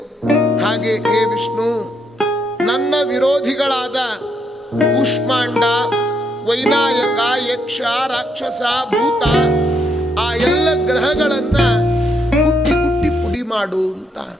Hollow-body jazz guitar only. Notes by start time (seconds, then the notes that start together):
0.30 D#4
1.05 A#4
2.20 G#4
2.60 F#4
4.81 D#4
5.56 A#4
5.92 G#4
6.66 A#4
7.03 G#4
8.93 A#4
9.34 F#4
10.47 F#4
11.59 F4
12.32 D#4
12.71 F4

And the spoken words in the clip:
ಹಾಗೆ ಹೇ ವಿಷ್ಣು, ನನ್ನ ವಿರೋಧಿಗಳಾದ ಕೂಷ್ಮಾಂಡ, ವೈನಾಯಕ, ಯಕ್ಷ, ರಾಕ್ಷಸ, ಭೂತ, ಆ ಎಲ್ಲ ಗ್ರಹಗಳನ್ನು ಕುಟ್ಟಿ ಕುಟ್ಟಿ ಪುಡಿ ಮಾಡು ಅಂತ